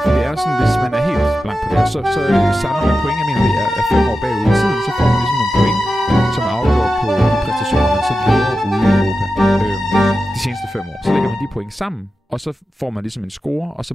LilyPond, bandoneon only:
\new Staff \with { instrumentName = "Bandoneon" } { \time 4/4 \key g \minor \tempo 4 = 110 <d' d''>8 <fis' fis''>4 <d' d''>4 <a' a''>8 <fis' fis''>8 <g' g''>8 | <f' f''>8. <ees' ees''>8. r4 <bes' bes''>8 <g' g''>8 <a' a''>8 | <g' g''>8. <fis' fis''>8. r4 <g' g''>8 <fis' fis''>8 <e' e''>8 | <fis' fis''>8. <d' d''>8. <c' c''>8 <d' d''>8 <fis' fis''>8 <g' g''>8 <a' a''>16 <g' g''>16 |
<g' bes' d''>8 r8 <g' bes' d''>8 r8 <g' bes' d''>8 r4. | r1 | }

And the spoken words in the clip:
For det er sådan, hvis man er helt blank på det her, så, så øh, samler man point. Jeg mener, det er, er fem år bagud i tiden. Så får man ligesom nogle point, som er afgjort på de præstationer, man så laver ude i Europa øhm, de seneste fem år. Så lægger man de point sammen, og så får man ligesom en score, og så